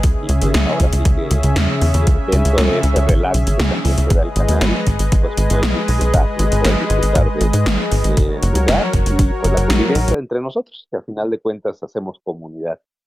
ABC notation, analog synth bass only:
X:1
M:4/4
L:1/16
Q:1/4=118
K:G#m
V:1 name="Analog synth bass" clef=bass
C,, z C,, G,,, C,, z C,, C,, C,, z C,, C,, E,, z E,, E,, | C,, z C,, C,, C,, z C,, C,, G,,, z B,,, G,,, C,, z C,, C,, | G,,, z G,,, D,, G,,, z G,,, G,,, G,,, z G,,, G,,, B,,, z B,,, B,,, | G,,, z G,,, G,,, G,,, z G,,, G,,, G,, z G,,, G,, G,,, z G,,, G,,, |
F,,, z F,,, C,, F,,, z F,,, F,,, F,,, z F,,, F,,, A,,, z A,,, A,,, |]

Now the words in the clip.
y pues ahora sí que eh, dentro de ese relax que también te da el cannabis, pues poder disfrutar, ¿no? Poder disfrutar de, del lugar y pues la convivencia entre nosotros, que al final de cuentas hacemos comunidad